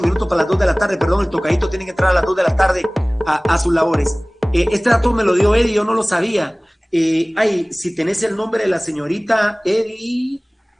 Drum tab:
SD |-r-r--r-r--r-r--|r-r--r-r--r-r--r|-r--r-r--r-r--r-|----------------|
BD |o---o---o---o---|o---o---o---o---|o---o---o---o---|----------------|

SD |----------------|
BD |----------------|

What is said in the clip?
minutos para las dos de la tarde, perdón, el tocadito tiene que entrar a las dos de la tarde a, sus labores. Eh, este dato me lo dio Eddie, yo no lo sabía. Eh, ay, si tenés el nombre de la señorita Eddie.